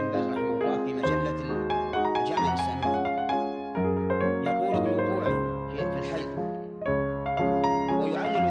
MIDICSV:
0, 0, Header, 1, 2, 480
1, 0, Start_track
1, 0, Key_signature, -5, "major"
1, 0, Tempo, 449102
1, 1109, Time_signature, 3, 2, 24, 8
1, 2538, Tempo, 465116
1, 4458, Tempo, 512383
1, 5418, Tempo, 548948
1, 6378, Tempo, 519481
1, 7338, Tempo, 483871
1, 8432, End_track
2, 0, Start_track
2, 0, Title_t, "Grand piano"
2, 0, Program_c, 0, 0
2, 0, Control_c, 0, 64, 127
2, 0, Note_on_c, 0, 44, 47
2, 0, Note_on_c, 0, 72, 70
2, 0, Note_on_c, 0, 75, 72
2, 127, Note_off_c, 0, 44, 0
2, 145, Note_on_c, 0, 56, 42
2, 151, Note_on_c, 0, 60, 42
2, 151, Note_on_c, 0, 65, 42
2, 154, Control_c, 0, 64, 0
2, 160, Note_off_c, 0, 75, 0
2, 386, Note_on_c, 0, 70, 77
2, 392, Note_off_c, 0, 72, 0
2, 602, Note_off_c, 0, 56, 0
2, 605, Note_off_c, 0, 60, 0
2, 605, Note_off_c, 0, 65, 0
2, 639, Note_off_c, 0, 70, 0
2, 649, Note_on_c, 0, 68, 74
2, 672, Note_on_c, 0, 56, 39
2, 675, Note_on_c, 0, 60, 41
2, 680, Note_on_c, 0, 65, 45
2, 1081, Note_off_c, 0, 56, 0
2, 1083, Note_off_c, 0, 60, 0
2, 1086, Note_off_c, 0, 65, 0
2, 1105, Note_on_c, 0, 72, 78
2, 1113, Note_off_c, 0, 68, 0
2, 1122, Note_on_c, 0, 39, 51
2, 1302, Control_c, 0, 64, 127
2, 1579, Note_off_c, 0, 39, 0
2, 1589, Note_on_c, 0, 56, 43
2, 1592, Note_on_c, 0, 63, 41
2, 1598, Note_on_c, 0, 66, 44
2, 1817, Note_on_c, 0, 80, 81
2, 1830, Note_off_c, 0, 72, 0
2, 2028, Note_off_c, 0, 56, 0
2, 2029, Note_off_c, 0, 63, 0
2, 2032, Note_off_c, 0, 66, 0
2, 2062, Note_off_c, 0, 80, 0
2, 2066, Note_on_c, 0, 78, 82
2, 2084, Control_c, 0, 64, 0
2, 2085, Note_on_c, 0, 56, 39
2, 2087, Note_on_c, 0, 63, 43
2, 2090, Note_on_c, 0, 66, 44
2, 2184, Note_off_c, 0, 78, 0
2, 2187, Note_on_c, 0, 82, 59
2, 2300, Note_on_c, 0, 80, 88
2, 2304, Note_off_c, 0, 82, 0
2, 2504, Note_off_c, 0, 56, 0
2, 2505, Note_off_c, 0, 63, 0
2, 2506, Note_off_c, 0, 66, 0
2, 2534, Note_on_c, 0, 82, 88
2, 2537, Note_off_c, 0, 80, 0
2, 2553, Note_on_c, 0, 41, 57
2, 2638, Note_on_c, 0, 78, 64
2, 2651, Note_off_c, 0, 82, 0
2, 2724, Control_c, 0, 64, 127
2, 2758, Note_on_c, 0, 80, 80
2, 2763, Note_off_c, 0, 78, 0
2, 2987, Note_off_c, 0, 80, 0
2, 3003, Note_on_c, 0, 80, 85
2, 3006, Note_off_c, 0, 41, 0
2, 3020, Note_on_c, 0, 56, 40
2, 3025, Control_c, 0, 64, 0
2, 3027, Note_on_c, 0, 61, 38
2, 3030, Note_on_c, 0, 65, 45
2, 3121, Note_on_c, 0, 78, 57
2, 3133, Note_off_c, 0, 80, 0
2, 3235, Note_on_c, 0, 77, 75
2, 3253, Note_off_c, 0, 78, 0
2, 3365, Note_on_c, 0, 78, 60
2, 3371, Note_off_c, 0, 77, 0
2, 3468, Note_off_c, 0, 56, 0
2, 3472, Note_off_c, 0, 61, 0
2, 3473, Note_off_c, 0, 65, 0
2, 3483, Note_on_c, 0, 80, 83
2, 3497, Note_off_c, 0, 78, 0
2, 3503, Note_on_c, 0, 56, 38
2, 3504, Note_on_c, 0, 61, 38
2, 3514, Note_on_c, 0, 65, 43
2, 3931, Note_off_c, 0, 56, 0
2, 3932, Note_off_c, 0, 61, 0
2, 3937, Note_off_c, 0, 65, 0
2, 3956, Note_on_c, 0, 70, 70
2, 3963, Note_off_c, 0, 80, 0
2, 3974, Note_on_c, 0, 42, 51
2, 4054, Note_on_c, 0, 68, 49
2, 4079, Note_off_c, 0, 70, 0
2, 4179, Note_on_c, 0, 70, 52
2, 4185, Control_c, 0, 64, 127
2, 4189, Note_off_c, 0, 68, 0
2, 4316, Note_off_c, 0, 70, 0
2, 4318, Note_on_c, 0, 72, 66
2, 4427, Note_on_c, 0, 73, 69
2, 4443, Note_off_c, 0, 42, 0
2, 4446, Note_on_c, 0, 54, 37
2, 4447, Note_on_c, 0, 58, 34
2, 4452, Note_off_c, 0, 72, 0
2, 4453, Note_on_c, 0, 61, 42
2, 4467, Control_c, 0, 64, 0
2, 4671, Note_on_c, 0, 77, 71
2, 4682, Note_off_c, 0, 73, 0
2, 4894, Note_off_c, 0, 54, 0
2, 4894, Note_off_c, 0, 58, 0
2, 4897, Note_off_c, 0, 61, 0
2, 4911, Note_on_c, 0, 75, 57
2, 4924, Note_off_c, 0, 77, 0
2, 4926, Note_on_c, 0, 44, 45
2, 4928, Note_on_c, 0, 54, 35
2, 4934, Note_on_c, 0, 58, 34
2, 4943, Note_on_c, 0, 65, 33
2, 5041, Note_on_c, 0, 73, 49
2, 5045, Note_off_c, 0, 75, 0
2, 5100, Control_c, 0, 64, 127
2, 5161, Note_on_c, 0, 72, 64
2, 5171, Note_off_c, 0, 73, 0
2, 5376, Note_off_c, 0, 54, 0
2, 5379, Note_off_c, 0, 58, 0
2, 5383, Note_off_c, 0, 65, 0
2, 5398, Note_off_c, 0, 44, 0
2, 5401, Note_off_c, 0, 72, 0
2, 5415, Note_on_c, 0, 72, 63
2, 5428, Note_on_c, 0, 37, 41
2, 5431, Control_c, 0, 64, 0
2, 5582, Control_c, 0, 64, 127
2, 5872, Note_off_c, 0, 37, 0
2, 5874, Note_on_c, 0, 73, 51
2, 5880, Note_off_c, 0, 72, 0
2, 5888, Note_on_c, 0, 53, 33
2, 5893, Note_on_c, 0, 56, 33
2, 5893, Note_on_c, 0, 65, 32
2, 6347, Note_off_c, 0, 53, 0
2, 6350, Note_off_c, 0, 56, 0
2, 6350, Note_off_c, 0, 65, 0
2, 6387, Note_on_c, 0, 53, 31
2, 6388, Control_c, 0, 64, 0
2, 6388, Note_on_c, 0, 56, 31
2, 6391, Note_on_c, 0, 65, 36
2, 6624, Note_off_c, 0, 73, 0
2, 6800, Note_on_c, 0, 75, 45
2, 6828, Note_off_c, 0, 53, 0
2, 6829, Note_off_c, 0, 56, 0
2, 6831, Note_off_c, 0, 65, 0
2, 6838, Note_on_c, 0, 73, 69
2, 6855, Note_on_c, 0, 37, 48
2, 6863, Note_off_c, 0, 75, 0
2, 7026, Control_c, 0, 64, 127
2, 7203, Note_off_c, 0, 73, 0
2, 7211, Note_on_c, 0, 77, 64
2, 7302, Note_off_c, 0, 77, 0
2, 7316, Note_on_c, 0, 77, 76
2, 7321, Note_off_c, 0, 37, 0
2, 7333, Note_on_c, 0, 53, 47
2, 7337, Note_on_c, 0, 56, 43
2, 7344, Note_on_c, 0, 61, 48
2, 7575, Note_on_c, 0, 82, 80
2, 7586, Note_off_c, 0, 77, 0
2, 7799, Note_off_c, 0, 53, 0
2, 7801, Note_off_c, 0, 56, 0
2, 7805, Note_off_c, 0, 61, 0
2, 7822, Note_on_c, 0, 80, 62
2, 7830, Note_off_c, 0, 82, 0
2, 7837, Note_on_c, 0, 53, 39
2, 7842, Note_on_c, 0, 56, 40
2, 7850, Control_c, 0, 64, 0
2, 7853, Note_on_c, 0, 61, 42
2, 8179, Note_off_c, 0, 80, 0
2, 8179, Note_on_c, 0, 77, 66
2, 8261, Note_off_c, 0, 53, 0
2, 8263, Note_off_c, 0, 56, 0
2, 8269, Note_off_c, 0, 61, 0
2, 8271, Note_off_c, 0, 77, 0
2, 8285, Note_on_c, 0, 77, 71
2, 8305, Note_on_c, 0, 41, 48
2, 8432, Note_off_c, 0, 41, 0
2, 8432, Note_off_c, 0, 77, 0
2, 8432, End_track
0, 0, End_of_file